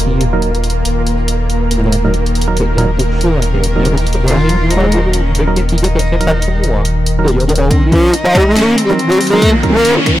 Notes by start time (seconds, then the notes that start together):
Already playing: D#1 D#3 A#3 F4 A#4
0.21 closed hi-hat
0.33 F#3 D#4 A#4
0.42 closed hi-hat
0.55 closed hi-hat
0.64 closed hi-hat
0.70 closed hi-hat
0.85 D#1 A#4, closed hi-hat
1.07 closed hi-hat
1.28 closed hi-hat
1.50 closed hi-hat
1.71 closed hi-hat
1.92 closed hi-hat
2.05 F#3 D#4 A#4
2.14 closed hi-hat
2.26 closed hi-hat
2.35 closed hi-hat
2.41 closed hi-hat
2.48 F#3 D#4 A#4
2.57 closed hi-hat
2.78 F#3 D#4 A#4, closed hi-hat
2.99 closed hi-hat
3.21 closed hi-hat
3.42 closed hi-hat
3.64 closed hi-hat
3.76 F#3 D#4 A#4
3.85 closed hi-hat
3.97 closed hi-hat
4.07 closed hi-hat
4.13 closed hi-hat
4.28 F4, closed hi-hat
4.49 closed hi-hat
4.70 D#4, closed hi-hat
4.92 closed hi-hat
5.13 C#4, closed hi-hat
5.35 closed hi-hat
5.47 F#3 D#4 A#4
5.56 closed hi-hat
5.69 closed hi-hat
5.78 D#4, closed hi-hat
5.84 closed hi-hat
5.99 closed hi-hat
6.21 F#3 D#4 A#4, closed hi-hat
6.42 closed hi-hat
6.64 closed hi-hat
6.85 closed hi-hat
7.06 closed hi-hat
7.19 F#3 D#4 A#4
7.28 closed hi-hat
7.40 closed hi-hat
7.49 closed hi-hat
7.56 closed hi-hat
7.71 D#3 A#3 C4 F4, kick, closed hi-hat, riser
7.92 C#4, kick, closed hi-hat
8.13 D#4, closed hi-hat
8.35 finger snap, kick, closed hi-hat
8.56 C#4, snare, closed hi-hat
8.77 C4, closed hi-hat
8.90 F#3 D#4 A#4
8.99 closed hi-hat
9.12 closed hi-hat
9.21 open hi-hat
9.27 closed hi-hat
9.33 F#3 D#4 A#4
9.41 A#3, kick, closed hi-hat
9.63 F#3 C4 D#4 A#4, kick, closed hi-hat
9.84 C#4, closed hi-hat
10.06 finger snap, kick, closed hi-hat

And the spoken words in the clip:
iya. Gelandang kayak Gattuso ya, anjing. memang tuh Persipura dulu backnya tiga kayak setan semua. Yo Ya, Paulin. Leo Paulin Ibu Nevo. Nevo